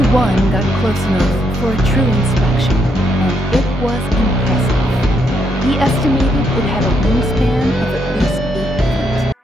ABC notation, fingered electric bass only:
X:1
M:4/4
L:1/16
Q:"Swing" 1/4=103
K:Bm
V:1 name="Fingered electric bass" clef=bass
B,,,,2 A,,, B,,,, F,,,8 B,,,,4 | B,,,,2 A,,, B,,,, F,,,8 B,,,,4 | B,,,,2 A,,, B,,,, F,,,4 =C,,,2 B,,,, D,,, C,,,2 B,,,,2 | B,,,,2 A,,, B,,,, F,,,8 B,,,,4 |]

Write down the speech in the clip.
one got close enough for a true inspection, and it was impressive. He estimated it had a wingspan of at least eight feet